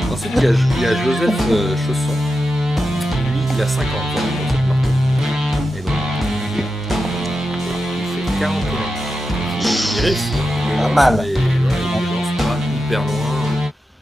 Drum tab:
HH |o-o-o-o-|o-o-o-o-|o-o-o-o-|o-o-o-o-|
SD |----o---|----o--o|----o---|----o---|
BD |ooo-o---|oo-o-oo-|ooo-o---|oo-o-oo-|

HH |o-o-o-o-|
SD |----o--o|
BD |ooo-o---|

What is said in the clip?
ensuite, il y a, il y a Joseph euh, Chausson. Lui, il a 50 en lancer de marteau. Et donc, du coup, il tire. Et il fait 41. Donc, il, il réussit. Il le lance, mais voilà, il le lance pas hyper loin.